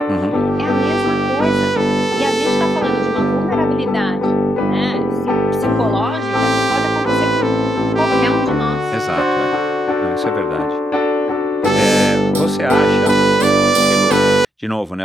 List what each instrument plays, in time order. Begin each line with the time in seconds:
Already playing: grand piano D4 F#4 C5
0.00 grand piano A4
0.32 tuba G1, grand piano G2 B3 G4 A4, trumpet G4
0.67 tuba G1, grand piano B3 G4 A4
1.03 tuba G1, grand piano B3 G4 A4
1.39 tuba G1, grand piano B3 G4 A4, trumpet B4
1.74 tuba G1, grand piano B3 G4 B4, trumpet A4
2.10 tuba F#1, grand piano B3 G4 A4
2.44 tuba G1, grand piano B3 G4 B4
2.80 tuba F#1, grand piano B3 G4 A4, trumpet G4
3.16 tuba G1, grand piano G2 B3 G4 A4
3.50 tuba G1, grand piano B3 G4 A4
3.86 tuba G1, grand piano B3 G4 A4
4.21 tuba G1, grand piano B3 G4 A4
4.56 tuba G1, grand piano B3 G4 B4
4.92 tuba F#1, grand piano B3 G4 B4
5.27 tuba G1, grand piano B3 G4 A4 A5
5.62 tuba A1, grand piano A2 C4 G4 A4 E5
6.00 trumpet G4
6.33 tuba A1, grand piano C4 G4 A4
6.68 tuba A1, grand piano C4 G4 A4
7.04 tuba A1, grand piano C4 G4 A4, trumpet B4
7.39 tuba A1, grand piano C4 G4 B4, trumpet A4
7.75 tuba A1, grand piano C4 G4 A4
7.94 trumpet G4
8.10 tuba A1, grand piano C4 G4 B4
8.46 tuba D2, grand piano D3 D4 F#4 A4, trumpet F#4
9.16 grand piano D4 F#4 C5
9.52 grand piano D4 F#4 A4
9.88 grand piano D4 F#4 A4
10.23 grand piano D4 F#4 A4
10.58 grand piano D4 F#4 A4
10.92 grand piano D4 F#4 A4
11.28 grand piano D4 F#4 A4
11.63 tuba G1, grand piano G2 B3 G4 A4, analog synth pad G3 D4 A4 B4, trumpet A4, tambourine
11.98 grand piano B3 G4 A4, tambourine
12.33 grand piano B3 G4 A4, tambourine
12.69 tuba G1, grand piano B3 G4 A4, trumpet B4, tambourine
13.04 tuba G1, grand piano B3 G4 A4, trumpet B4, tambourine
13.39 tuba G1, grand piano B3 G4 B4, trumpet D5, tambourine
13.74 tuba G1, grand piano B3 G4 B4, tambourine
14.10 tuba G1, grand piano B3 G4 A4, trumpet B4, tambourine